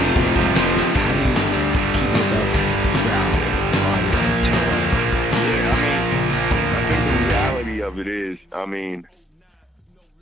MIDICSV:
0, 0, Header, 1, 5, 480
1, 0, Start_track
1, 0, Key_signature, -2, "minor"
1, 0, Tempo, 397088
1, 1152, Time_signature, 4, 2, 24, 8
1, 11299, End_track
2, 0, Start_track
2, 0, Title_t, "Distorted electric guitar"
2, 0, Program_c, 0, 30
2, 0, Note_on_c, 0, 41, 115
2, 0, Note_on_c, 0, 48, 108
2, 0, Note_on_c, 0, 53, 109
2, 403, Note_off_c, 0, 53, 0
2, 417, Note_on_c, 0, 53, 90
2, 420, Note_off_c, 0, 41, 0
2, 430, Note_off_c, 0, 48, 0
2, 446, Note_on_c, 0, 48, 71
2, 466, Note_on_c, 0, 41, 61
2, 645, Note_off_c, 0, 41, 0
2, 650, Note_off_c, 0, 53, 0
2, 665, Note_off_c, 0, 48, 0
2, 2104, Note_on_c, 0, 43, 86
2, 2125, Note_on_c, 0, 50, 88
2, 2147, Note_on_c, 0, 55, 85
2, 3048, Note_off_c, 0, 43, 0
2, 3064, Note_off_c, 0, 50, 0
2, 3074, Note_off_c, 0, 55, 0
2, 4037, Note_on_c, 0, 43, 75
2, 4055, Note_on_c, 0, 50, 86
2, 4076, Note_on_c, 0, 55, 79
2, 4972, Note_off_c, 0, 50, 0
2, 4981, Note_off_c, 0, 43, 0
2, 5001, Note_off_c, 0, 55, 0
2, 5952, Note_on_c, 0, 46, 75
2, 5975, Note_on_c, 0, 53, 85
2, 6000, Note_on_c, 0, 58, 84
2, 6899, Note_off_c, 0, 46, 0
2, 6911, Note_off_c, 0, 53, 0
2, 6952, Note_off_c, 0, 58, 0
2, 7874, Note_on_c, 0, 46, 78
2, 7897, Note_on_c, 0, 53, 73
2, 7914, Note_on_c, 0, 58, 90
2, 8821, Note_off_c, 0, 46, 0
2, 8832, Note_off_c, 0, 53, 0
2, 8841, Note_off_c, 0, 58, 0
2, 11299, End_track
3, 0, Start_track
3, 0, Title_t, "Overdriven electric guitar"
3, 0, Program_c, 1, 29
3, 0, Note_on_c, 1, 41, 71
3, 0, Note_on_c, 1, 48, 92
3, 0, Note_on_c, 1, 53, 93
3, 638, Note_off_c, 1, 41, 0
3, 652, Note_on_c, 1, 41, 84
3, 653, Note_off_c, 1, 53, 0
3, 655, Note_off_c, 1, 48, 0
3, 669, Note_on_c, 1, 48, 90
3, 686, Note_on_c, 1, 53, 85
3, 1117, Note_off_c, 1, 41, 0
3, 1122, Note_on_c, 1, 43, 71
3, 1134, Note_off_c, 1, 48, 0
3, 1139, Note_on_c, 1, 50, 101
3, 1144, Note_off_c, 1, 53, 0
3, 1154, Note_on_c, 1, 55, 82
3, 1837, Note_off_c, 1, 55, 0
3, 1842, Note_on_c, 1, 55, 88
3, 1850, Note_off_c, 1, 50, 0
3, 1865, Note_on_c, 1, 50, 72
3, 1872, Note_off_c, 1, 43, 0
3, 1877, Note_on_c, 1, 43, 64
3, 2561, Note_off_c, 1, 43, 0
3, 2562, Note_off_c, 1, 55, 0
3, 2573, Note_off_c, 1, 50, 0
3, 2576, Note_on_c, 1, 43, 72
3, 2596, Note_on_c, 1, 50, 80
3, 2612, Note_on_c, 1, 55, 94
3, 3045, Note_off_c, 1, 43, 0
3, 3059, Note_off_c, 1, 50, 0
3, 3059, Note_on_c, 1, 43, 87
3, 3067, Note_off_c, 1, 55, 0
3, 3078, Note_on_c, 1, 50, 73
3, 3099, Note_on_c, 1, 55, 98
3, 3769, Note_off_c, 1, 55, 0
3, 3771, Note_off_c, 1, 43, 0
3, 3781, Note_off_c, 1, 50, 0
3, 3784, Note_on_c, 1, 55, 76
3, 3802, Note_on_c, 1, 50, 72
3, 3817, Note_on_c, 1, 43, 76
3, 4480, Note_off_c, 1, 43, 0
3, 4494, Note_off_c, 1, 55, 0
3, 4495, Note_on_c, 1, 43, 77
3, 4496, Note_off_c, 1, 50, 0
3, 4511, Note_on_c, 1, 50, 81
3, 4527, Note_on_c, 1, 55, 92
3, 4959, Note_off_c, 1, 50, 0
3, 4964, Note_on_c, 1, 46, 70
3, 4969, Note_off_c, 1, 43, 0
3, 4984, Note_off_c, 1, 55, 0
3, 4989, Note_on_c, 1, 53, 85
3, 5002, Note_on_c, 1, 58, 86
3, 5691, Note_off_c, 1, 58, 0
3, 5696, Note_on_c, 1, 58, 73
3, 5712, Note_off_c, 1, 53, 0
3, 5717, Note_on_c, 1, 53, 76
3, 5726, Note_off_c, 1, 46, 0
3, 5731, Note_on_c, 1, 46, 68
3, 6407, Note_off_c, 1, 46, 0
3, 6422, Note_off_c, 1, 53, 0
3, 6422, Note_on_c, 1, 46, 74
3, 6442, Note_on_c, 1, 53, 72
3, 6455, Note_off_c, 1, 58, 0
3, 6460, Note_on_c, 1, 58, 74
3, 6880, Note_off_c, 1, 46, 0
3, 6895, Note_on_c, 1, 46, 79
3, 6904, Note_off_c, 1, 53, 0
3, 6916, Note_on_c, 1, 53, 84
3, 6927, Note_off_c, 1, 58, 0
3, 6932, Note_on_c, 1, 58, 75
3, 7599, Note_off_c, 1, 58, 0
3, 7611, Note_off_c, 1, 46, 0
3, 7614, Note_on_c, 1, 58, 71
3, 7622, Note_off_c, 1, 53, 0
3, 7636, Note_on_c, 1, 53, 79
3, 7648, Note_on_c, 1, 46, 70
3, 8324, Note_off_c, 1, 46, 0
3, 8331, Note_off_c, 1, 58, 0
3, 8338, Note_on_c, 1, 46, 77
3, 8341, Note_off_c, 1, 53, 0
3, 8356, Note_on_c, 1, 53, 81
3, 8374, Note_on_c, 1, 58, 89
3, 8813, Note_off_c, 1, 46, 0
3, 8818, Note_on_c, 1, 43, 82
3, 8822, Note_off_c, 1, 53, 0
3, 8830, Note_off_c, 1, 58, 0
3, 8830, Note_on_c, 1, 50, 86
3, 8833, Note_on_c, 1, 55, 94
3, 9019, Note_off_c, 1, 43, 0
3, 9025, Note_off_c, 1, 50, 0
3, 9026, Note_off_c, 1, 55, 0
3, 11299, End_track
4, 0, Start_track
4, 0, Title_t, "Picked electric bass"
4, 0, Program_c, 2, 34
4, 190, Note_on_c, 2, 29, 111
4, 349, Note_off_c, 2, 29, 0
4, 431, Note_on_c, 2, 29, 96
4, 589, Note_off_c, 2, 29, 0
4, 667, Note_on_c, 2, 29, 89
4, 985, Note_off_c, 2, 29, 0
4, 1155, Note_on_c, 2, 31, 93
4, 1575, Note_off_c, 2, 31, 0
4, 1633, Note_on_c, 2, 31, 79
4, 1843, Note_off_c, 2, 31, 0
4, 1881, Note_on_c, 2, 38, 85
4, 2087, Note_off_c, 2, 38, 0
4, 2110, Note_on_c, 2, 31, 84
4, 2322, Note_off_c, 2, 31, 0
4, 2350, Note_on_c, 2, 31, 86
4, 2561, Note_off_c, 2, 31, 0
4, 2595, Note_on_c, 2, 43, 73
4, 2804, Note_off_c, 2, 43, 0
4, 2834, Note_on_c, 2, 31, 93
4, 3044, Note_off_c, 2, 31, 0
4, 3070, Note_on_c, 2, 31, 87
4, 3281, Note_off_c, 2, 31, 0
4, 3303, Note_on_c, 2, 31, 90
4, 3518, Note_off_c, 2, 31, 0
4, 3555, Note_on_c, 2, 31, 87
4, 3765, Note_off_c, 2, 31, 0
4, 3797, Note_on_c, 2, 31, 81
4, 4006, Note_off_c, 2, 31, 0
4, 4029, Note_on_c, 2, 34, 90
4, 4242, Note_off_c, 2, 34, 0
4, 4266, Note_on_c, 2, 31, 85
4, 4480, Note_off_c, 2, 31, 0
4, 4518, Note_on_c, 2, 31, 79
4, 4727, Note_off_c, 2, 31, 0
4, 4749, Note_on_c, 2, 33, 92
4, 4962, Note_off_c, 2, 33, 0
4, 4997, Note_on_c, 2, 34, 92
4, 5418, Note_off_c, 2, 34, 0
4, 5472, Note_on_c, 2, 34, 80
4, 5684, Note_off_c, 2, 34, 0
4, 5706, Note_on_c, 2, 41, 87
4, 5921, Note_off_c, 2, 41, 0
4, 5958, Note_on_c, 2, 34, 90
4, 6167, Note_off_c, 2, 34, 0
4, 6192, Note_on_c, 2, 34, 86
4, 6404, Note_off_c, 2, 34, 0
4, 6445, Note_on_c, 2, 46, 75
4, 6652, Note_off_c, 2, 46, 0
4, 6681, Note_on_c, 2, 34, 86
4, 6890, Note_off_c, 2, 34, 0
4, 6916, Note_on_c, 2, 34, 93
4, 7126, Note_off_c, 2, 34, 0
4, 7169, Note_on_c, 2, 34, 69
4, 7374, Note_off_c, 2, 34, 0
4, 7403, Note_on_c, 2, 34, 72
4, 7611, Note_off_c, 2, 34, 0
4, 7653, Note_on_c, 2, 34, 83
4, 7857, Note_off_c, 2, 34, 0
4, 7870, Note_on_c, 2, 38, 86
4, 8084, Note_off_c, 2, 38, 0
4, 8109, Note_on_c, 2, 34, 82
4, 8323, Note_off_c, 2, 34, 0
4, 8346, Note_on_c, 2, 34, 76
4, 8562, Note_off_c, 2, 34, 0
4, 8584, Note_on_c, 2, 30, 81
4, 8801, Note_off_c, 2, 30, 0
4, 8827, Note_on_c, 2, 31, 85
4, 9054, Note_off_c, 2, 31, 0
4, 11299, End_track
5, 0, Start_track
5, 0, Title_t, "Drums"
5, 191, Note_on_c, 9, 46, 79
5, 193, Note_on_c, 9, 36, 127
5, 312, Note_off_c, 9, 46, 0
5, 314, Note_off_c, 9, 36, 0
5, 433, Note_on_c, 9, 36, 92
5, 554, Note_off_c, 9, 36, 0
5, 679, Note_on_c, 9, 46, 78
5, 682, Note_on_c, 9, 38, 127
5, 800, Note_off_c, 9, 46, 0
5, 802, Note_off_c, 9, 38, 0
5, 925, Note_on_c, 9, 38, 73
5, 1046, Note_off_c, 9, 38, 0
5, 1155, Note_on_c, 9, 36, 111
5, 1159, Note_on_c, 9, 46, 56
5, 1276, Note_off_c, 9, 36, 0
5, 1280, Note_off_c, 9, 46, 0
5, 1513, Note_on_c, 9, 36, 79
5, 1634, Note_off_c, 9, 36, 0
5, 1644, Note_on_c, 9, 46, 49
5, 1647, Note_on_c, 9, 38, 104
5, 1765, Note_off_c, 9, 46, 0
5, 1768, Note_off_c, 9, 38, 0
5, 2113, Note_on_c, 9, 36, 117
5, 2117, Note_on_c, 9, 46, 57
5, 2234, Note_off_c, 9, 36, 0
5, 2237, Note_off_c, 9, 46, 0
5, 2353, Note_on_c, 9, 36, 79
5, 2474, Note_off_c, 9, 36, 0
5, 2599, Note_on_c, 9, 46, 59
5, 2601, Note_on_c, 9, 38, 110
5, 2720, Note_off_c, 9, 46, 0
5, 2722, Note_off_c, 9, 38, 0
5, 3076, Note_on_c, 9, 36, 106
5, 3078, Note_on_c, 9, 46, 61
5, 3197, Note_off_c, 9, 36, 0
5, 3199, Note_off_c, 9, 46, 0
5, 3438, Note_on_c, 9, 36, 76
5, 3559, Note_off_c, 9, 36, 0
5, 3562, Note_on_c, 9, 46, 53
5, 3564, Note_on_c, 9, 38, 102
5, 3682, Note_off_c, 9, 46, 0
5, 3685, Note_off_c, 9, 38, 0
5, 4034, Note_on_c, 9, 36, 123
5, 4038, Note_on_c, 9, 46, 63
5, 4154, Note_off_c, 9, 36, 0
5, 4159, Note_off_c, 9, 46, 0
5, 4273, Note_on_c, 9, 36, 80
5, 4393, Note_off_c, 9, 36, 0
5, 4511, Note_on_c, 9, 46, 55
5, 4514, Note_on_c, 9, 38, 104
5, 4632, Note_off_c, 9, 46, 0
5, 4635, Note_off_c, 9, 38, 0
5, 4992, Note_on_c, 9, 46, 55
5, 4994, Note_on_c, 9, 36, 117
5, 5113, Note_off_c, 9, 46, 0
5, 5114, Note_off_c, 9, 36, 0
5, 5355, Note_on_c, 9, 36, 73
5, 5475, Note_on_c, 9, 46, 50
5, 5476, Note_off_c, 9, 36, 0
5, 5477, Note_on_c, 9, 38, 92
5, 5596, Note_off_c, 9, 46, 0
5, 5598, Note_off_c, 9, 38, 0
5, 5948, Note_on_c, 9, 46, 54
5, 5955, Note_on_c, 9, 36, 113
5, 6069, Note_off_c, 9, 46, 0
5, 6075, Note_off_c, 9, 36, 0
5, 6195, Note_on_c, 9, 36, 79
5, 6316, Note_off_c, 9, 36, 0
5, 6438, Note_on_c, 9, 46, 55
5, 6440, Note_on_c, 9, 38, 108
5, 6559, Note_off_c, 9, 46, 0
5, 6561, Note_off_c, 9, 38, 0
5, 6916, Note_on_c, 9, 36, 102
5, 6916, Note_on_c, 9, 38, 53
5, 7037, Note_off_c, 9, 36, 0
5, 7037, Note_off_c, 9, 38, 0
5, 7397, Note_on_c, 9, 48, 56
5, 7518, Note_off_c, 9, 48, 0
5, 7868, Note_on_c, 9, 47, 78
5, 7871, Note_on_c, 9, 36, 118
5, 7989, Note_off_c, 9, 47, 0
5, 7992, Note_off_c, 9, 36, 0
5, 8118, Note_on_c, 9, 45, 70
5, 8239, Note_off_c, 9, 45, 0
5, 8350, Note_on_c, 9, 43, 95
5, 8471, Note_off_c, 9, 43, 0
5, 8584, Note_on_c, 9, 43, 78
5, 8704, Note_off_c, 9, 43, 0
5, 8823, Note_on_c, 9, 43, 99
5, 8823, Note_on_c, 9, 52, 82
5, 8828, Note_on_c, 9, 36, 90
5, 8944, Note_off_c, 9, 43, 0
5, 8944, Note_off_c, 9, 52, 0
5, 8949, Note_off_c, 9, 36, 0
5, 11299, End_track
0, 0, End_of_file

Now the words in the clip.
do you how do you keep yourself grounded while you're on tour? Yeah, I mean, I think the reality of it is, I mean,